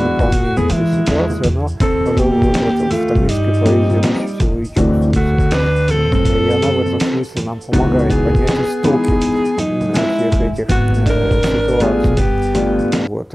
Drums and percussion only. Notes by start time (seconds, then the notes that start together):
0.19 kick, shaker
0.32 kick, closed hi-hat, shaker
0.57 shaker
0.69 closed hi-hat, low conga, shaker
0.93 high conga, shaker
1.06 snare, closed hi-hat, shaker
1.30 high conga, shaker
1.44 closed hi-hat, low conga, shaker
1.68 shaker
1.80 kick, closed hi-hat, shaker
2.06 shaker
2.17 kick, closed hi-hat, shaker
2.42 kick, shaker
2.54 snare, closed hi-hat, shaker
2.79 shaker
2.91 closed hi-hat, low conga, shaker
3.15 kick, shaker
3.29 closed hi-hat, shaker
3.54 shaker
3.66 closed hi-hat, low conga, shaker
3.90 high conga, shaker
4.03 snare, closed hi-hat, shaker
4.27 shaker
4.40 kick, closed hi-hat, low conga, shaker
4.65 shaker
4.77 kick, closed hi-hat, shaker
5.02 shaker
5.13 kick, closed hi-hat, shaker
5.38 kick, shaker
5.51 snare, closed hi-hat, shaker
5.76 shaker
5.88 closed hi-hat, low conga, shaker
6.12 kick, shaker
6.25 kick, closed hi-hat, shaker
6.50 shaker
6.62 closed hi-hat, low conga, shaker
6.86 high conga, shaker
7.00 snare, closed hi-hat, shaker
7.23 shaker
7.37 closed hi-hat, low conga, shaker
7.61 shaker
7.73 kick, closed hi-hat, shaker
7.99 shaker
8.10 kick, closed hi-hat, shaker
8.35 kick, shaker
8.47 snare, closed hi-hat, shaker
8.72 shaker
8.84 closed hi-hat, low conga, shaker
9.08 kick, shaker
9.21 closed hi-hat, shaker
9.45 shaker
9.58 closed hi-hat, low conga, shaker
9.81 high conga, shaker
9.94 snare, closed hi-hat, shaker
10.18 shaker
10.32 kick, closed hi-hat, low conga, shaker
10.56 shaker
10.69 kick, closed hi-hat, shaker
10.94 shaker
11.06 kick, closed hi-hat, shaker
11.31 kick, shaker
11.43 snare, closed hi-hat, shaker
11.68 shaker
11.80 closed hi-hat, low conga, shaker
12.04 kick, shaker
12.17 kick, closed hi-hat, shaker
12.42 shaker
12.55 closed hi-hat, low conga, shaker
12.79 high conga, shaker
12.92 snare, closed hi-hat, shaker